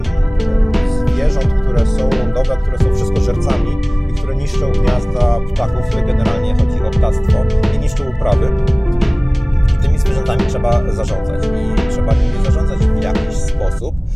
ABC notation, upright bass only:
X:1
M:4/4
L:1/16
Q:"Swing 16ths" 1/4=87
K:Gmix
V:1 name="Upright bass" clef=bass
E,,3 D,,4- D,, z2 E,,3 z3 | G,,,3 F,,,4- F,,, z2 G,,,3 z3 | A,,,3 G,,,4- G,,, z2 A,,,3 z3 | D,,3 C,,4- C,, z2 D,,3 z3 |
z16 |]